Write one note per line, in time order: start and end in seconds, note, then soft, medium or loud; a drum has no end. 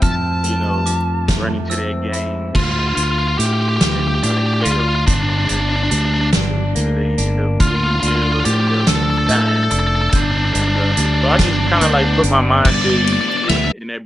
0.00 2.51 F2 medium
0.00 0.85 F3 medium
0.00 0.43 A3 medium
0.00 1.29 C4 soft
0.00 1.71 E4 medium
0.00 1.67 A5 medium
0.00 0.87 F6 medium
0.00 kick medium
0.00 closed hi-hat medium
0.44 1.27 A3 medium
0.44 closed hi-hat soft
0.86 2.54 F3 medium
0.86 1.71 D6 medium
0.86 closed hi-hat soft
1.28 2.55 A3 medium
1.28 kick medium
1.28 snare loud
1.28 closed hi-hat medium
1.70 2.55 C4 medium
1.70 2.55 E6 medium
1.70 closed hi-hat medium
2.12 2.55 E4 medium
2.12 closed hi-hat soft
2.54 2.94 D2 medium
2.54 4.65 D3 medium
2.54 2.63 F4 medium
2.54 kick medium
2.54 crash medium
2.64 2.71 F4 medium
2.71 2.79 F4 medium
2.79 2.87 F4 medium
2.88 2.95 F4 medium
2.96 3.35 D2 medium
2.96 3.03 F4 medium
2.96 3.80 F4 medium
2.96 closed hi-hat medium
3.04 3.11 F4 medium
3.11 3.18 F4 soft
3.19 3.27 F4 medium
3.28 3.36 F4 soft
3.38 3.77 A2 medium
3.38 5.08 A3 soft
3.38 3.45 G4 medium
3.38 closed hi-hat medium
3.46 3.53 G4 medium
3.53 3.60 G4 medium
3.61 3.68 G4 medium
3.69 3.76 G4 medium
3.77 3.83 G4 medium
3.81 4.20 D2 medium
3.81 4.63 F4 medium
3.81 3.91 G4 medium
3.81 snare loud
3.81 closed hi-hat medium
3.92 3.99 G4 medium
3.99 4.07 G4 medium
4.07 4.14 G4 medium
4.15 4.22 G4 medium
4.23 4.62 A2 medium
4.23 5.49 D4 medium
4.23 4.31 G4 medium
4.23 closed hi-hat medium
4.31 4.37 G4 medium
4.37 4.45 G4 medium
4.46 4.53 G4 medium
4.54 4.61 G4 medium
4.61 4.71 F4 medium
4.61 5.07 F4 medium
4.61 4.63 G4 medium
4.65 5.04 D2 medium
4.65 closed hi-hat medium
4.72 4.80 F4 medium
4.80 4.88 F4 medium
4.89 4.95 F4 medium
4.95 5.03 F4 medium
5.07 5.46 G1 medium
5.07 7.18 G2 medium
5.07 5.13 D4 medium
5.07 kick medium
5.07 closed hi-hat medium
5.14 5.21 D4 soft
5.23 5.29 D4 medium
5.29 5.37 D4 soft
5.38 5.45 D4 medium
5.45 5.52 D4 medium
5.45 6.33 D4 soft
5.45 closed hi-hat medium
5.50 5.88 G1 medium
5.50 5.60 D4 medium
5.61 5.68 D4 soft
5.69 5.76 D4 medium
5.76 5.83 D4 medium
5.83 5.90 D4 medium
5.91 6.30 D2 medium
5.91 7.60 G3 soft
5.91 5.98 D4 soft
5.91 closed hi-hat medium
5.98 6.05 D4 medium
6.05 6.13 D4 soft
6.14 6.21 D4 medium
6.21 6.29 D4 soft
6.33 6.73 G1 medium
6.33 7.17 D4 medium
6.33 snare loud
6.33 closed hi-hat medium
6.75 7.14 D2 medium
6.75 7.60 A#3 medium
6.75 closed hi-hat medium
7.18 7.56 G1 medium
7.18 8.02 D4 medium
7.18 closed hi-hat medium
7.60 7.98 D2 medium
7.60 9.71 D3 medium
7.60 7.67 F4 medium
7.60 8.45 F6 medium
7.60 kick medium
7.60 closed hi-hat medium
7.68 7.76 F4 medium
7.76 7.84 F4 medium
7.84 7.91 F4 medium
7.91 7.99 F4 medium
8.00 8.41 D2 medium
8.00 8.86 D4 medium
8.00 8.07 F4 medium
8.00 closed hi-hat medium
8.08 8.15 F4 medium
8.16 8.22 F4 medium
8.22 8.30 F4 medium
8.32 8.39 F4 medium
8.40 8.45 F4 medium
8.44 8.83 A2 medium
8.44 10.13 F3 medium
8.44 8.52 G4 medium
8.44 9.29 A6 medium
8.44 closed hi-hat medium
8.54 8.60 G4 medium
8.60 8.67 G4 medium
8.68 8.74 G4 medium
8.74 8.81 G4 medium
8.81 8.88 G4 medium
8.87 9.26 D2 medium
8.87 9.69 D4 medium
8.87 8.95 A4 medium
8.87 snare loud
8.87 closed hi-hat medium
8.95 9.03 A4 medium
9.03 9.10 A4 medium
9.10 9.18 A4 medium
9.18 9.26 A4 medium
9.27 9.67 A2 medium
9.27 10.13 A3 soft
9.27 9.34 A4 medium
9.27 10.12 G6 medium
9.27 closed hi-hat medium
9.34 9.40 A4 medium
9.41 9.48 A4 medium
9.48 9.56 A4 medium
9.56 9.63 A4 medium
9.63 9.71 A4 medium
9.70 10.09 F1 medium
9.70 10.54 D4 medium
9.70 9.79 A4 medium
9.70 closed hi-hat medium
9.79 9.87 A4 medium
9.87 9.95 A4 medium
9.95 10.01 A4 medium
10.01 10.09 A4 medium
10.10 10.51 G1 medium
10.10 12.23 G2 medium
10.10 10.18 A4 medium
10.10 10.98 G6 medium
10.10 kick medium
10.10 closed hi-hat medium
10.15 10.22 D4 medium
10.23 10.30 D4 soft
10.31 10.37 D4 medium
10.37 10.45 D4 medium
10.45 10.53 D4 medium
10.53 10.93 G1 medium
10.53 10.61 D4 soft
10.53 11.37 D4 medium
10.53 closed hi-hat medium
10.62 10.68 D4 medium
10.68 10.76 D4 medium
10.76 10.83 D4 medium
10.84 10.91 D4 medium
10.91 10.99 D4 medium
10.97 11.35 D2 medium
10.97 12.66 G3 medium
10.97 11.05 D4 medium
10.97 11.82 A6 medium
10.97 closed hi-hat medium
11.06 11.13 D4 medium
11.14 11.21 D4 medium
11.22 11.28 D4 medium
11.29 11.36 D4 medium
11.37 11.78 G1 medium
11.37 11.44 D4 medium
11.37 12.21 D4 medium
11.37 kick medium
11.37 snare loud
11.37 closed hi-hat medium
11.45 11.52 D4 medium
11.53 11.59 D4 medium
11.60 11.67 D4 medium
11.67 11.74 D4 medium
11.74 11.82 D4 medium
11.81 12.19 D2 medium
11.81 12.65 B3 medium
11.81 11.90 D4 medium
11.81 12.66 G6 medium
11.81 closed hi-hat medium
11.90 11.98 D4 soft
11.98 12.06 D4 medium
12.06 12.13 D4 soft
12.13 12.21 D4 medium
12.22 12.65 G1 medium
12.22 12.65 D4 medium
12.22 closed hi-hat medium
12.64 13.16 G1 medium
12.64 13.73 G2 medium
12.64 12.71 B3 medium
12.64 12.73 D4 medium
12.64 12.74 D5 medium
12.64 13.50 D6 medium
12.64 kick loud
12.64 snare soft
12.64 crash medium
12.72 12.79 B3 soft
12.72 12.81 D4 soft
12.72 12.81 D5 medium
12.80 12.88 B3 soft
12.80 12.88 D4 medium
12.80 12.89 D5 medium
12.88 12.95 B3 soft
12.88 12.96 D4 medium
12.88 12.97 D5 medium
12.95 13.02 B3 soft
12.95 13.04 D4 medium
12.95 13.04 D5 medium
13.03 13.73 G3 soft
13.03 13.10 B3 soft
13.03 13.12 D4 medium
13.03 13.12 D5 medium
13.07 ride medium
13.12 13.18 B3 medium
13.12 13.19 D4 medium
13.12 13.20 D5 medium
13.19 13.26 B3 soft
13.19 13.25 D4 medium
13.19 13.29 D5 medium
13.26 13.33 B3 medium
13.26 13.33 D4 medium
13.26 13.37 D5 medium
13.33 13.41 B3 soft
13.33 13.42 D4 medium
13.33 13.44 D5 medium
13.41 13.49 B3 medium
13.41 13.49 D4 medium
13.41 13.48 D5 medium
13.49 13.73 D2 medium
13.49 13.73 B3 medium
13.49 13.56 B3 medium
13.49 13.57 D4 medium
13.49 13.56 E5 medium
13.49 13.73 F7 medium
13.49 snare medium
13.49 ride medium
13.56 13.64 B3 medium
13.56 13.65 D4 medium
13.56 13.64 E5 medium
13.64 13.71 B3 medium
13.64 13.73 D4 medium
13.64 13.71 E5 medium